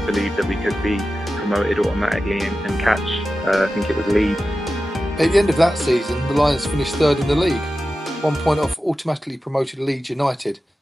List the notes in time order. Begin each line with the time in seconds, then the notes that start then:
Already playing: D3 F3 G#3 A#3 D4 G4 G#4 A#4 G5 A#5 D6
0.14 D#2 A#3, snare, closed hi-hat, tambourine
0.41 D#2 F3 G#3 A#3 D4 F4 G#4, kick, closed hi-hat
0.70 D#2 F3 G#3 A#3 D4 G4 G#4, kick, closed hi-hat
0.99 D4 G4, closed hi-hat
1.27 A#3 G#4, snare, closed hi-hat, tambourine
1.55 D#2 G#4 A#4, closed hi-hat
1.83 D#2 A#3, kick, closed hi-hat
2.11 D#2 F3 G#3 A#3 D4 G#4, kick, closed hi-hat
2.40 D#2 A#3 G#4, snare, closed hi-hat, tambourine
2.68 D#2 C3 D#3 F3 G#3 A#3 C4 D#4 G4 G5 D#6, kick, open hi-hat
2.97 G#3 G#4, closed hi-hat
3.25 D#4 C5, closed hi-hat
3.53 A#3 C5, snare, closed hi-hat, tambourine
3.82 D#2 G4, closed hi-hat
4.10 D#2 A#3 A#4, kick, closed hi-hat
4.38 D#2 F3 G#3 A#3 D#4 G#4 G5, kick, closed hi-hat
4.67 D#2 A#3, snare, closed hi-hat, tambourine
4.94 D#2 F3 G#3 A#3 D#4 G4 D6, kick, closed hi-hat
5.23 D#2 F3 G#3 A#3 D#4 G4 G#4, kick, closed hi-hat
5.52 D#4 C5, closed hi-hat
5.80 A#3 C5, snare, closed hi-hat, tambourine
6.08 D#2 G4, closed hi-hat
6.36 D#2 A#3 A#4, kick, closed hi-hat
6.64 D#2 F3 G#3 A#3 D#4 G#4 A#4, kick, closed hi-hat
6.93 D#2 A#3, snare, closed hi-hat, tambourine
7.21 D#2 D#3 A#3 C4 D4 F4 A#4 F5 D#6, kick, closed hi-hat
7.50 D#3 G4, closed hi-hat
7.78 D4 G4, closed hi-hat
8.06 A#3 A#4, snare, closed hi-hat, tambourine
8.34 D#2 G3 A#3 F4 A#4, closed hi-hat
8.63 D#2 A#3, kick, closed hi-hat